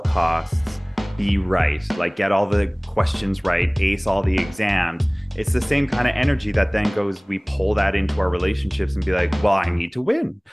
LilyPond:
<<
  \new Staff \with { instrumentName = "Sub bass" } { \clef bass \time 4/4 \key e \mixolydian \tempo 4 = 97 fis,,8. fis,,8. gis,,8 fis,,8. gis,,16 r4 | e,,8. fis,,8. e,,8 e,,8. fis,,8 r16 gis,,16 r16 | fis,,8. fis,,8. gis,,8 fis,,8. a,,16 r4 | cis,8. d,8. cis,8 cis,8. d,8 r16 e,16 r16 | }
  \new DrumStaff \with { instrumentName = "Drums" } \drummode { \time 4/4 <cymc bd>8. bd16 sn8 sn8 bd8 bd8 sn4 | <hh bd>8 hh16 bd16 <hh sn>8 hh16 bd16 <hh bd>8 hh16 bd16 <hh sn>8 hh8 | <hh bd>8 hh16 bd16 <hh sn>8 <hh sn>8 <hh bd>8 <hh bd>8 <hh sn>8 hh8 | hh8 hh8 <hh sn>8 hh8 hh8 hh16 ss16 <hh sn>8 hh8 | }
>>